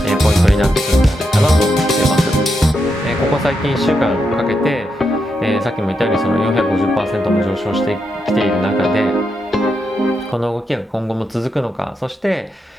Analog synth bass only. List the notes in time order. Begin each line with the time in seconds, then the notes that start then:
0.20 D#2
0.36 F2
0.48 G#1
0.64 D#1
0.92 C2
1.33 G#2
1.49 D#2
2.62 D#2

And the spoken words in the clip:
ポイントになってくるんではないかなと思っています。えここ最近1週間かけて、えさっきも言ったようにその450%も上昇してきている中で この動きが今後も続くのかそして、